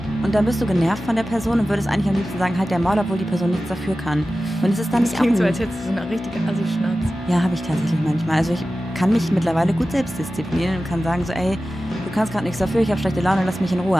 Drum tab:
CC |x---x---x---x---|x---x---x---x---|x---x---x---x---|x---x---x---x---|
SD |----o-------o--o|----o-------o---|----o-------o--o|----o-------o---|
BD |o-------o-------|o-------o-------|o-------o-------|o-------o-------|

CC |x---x---x---x---|
SD |----o-------o---|
BD |o-------o-------|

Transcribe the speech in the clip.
Und dann bist du genervt von der Person und würdest eigentlich am liebsten sagen, halt der Maul, obwohl die Person nichts dafür kann. Und es ist dann Das nicht klingt auch so, als hättest du so eine richtige Assi-Schnatz. Ja, habe ich tatsächlich manchmal. Also ich kann mich mittlerweile gut selbst disziplinieren und kann sagen so, ey, du kannst gerade nichts dafür, ich habe schlechte Laune, lass mich in Ruhe.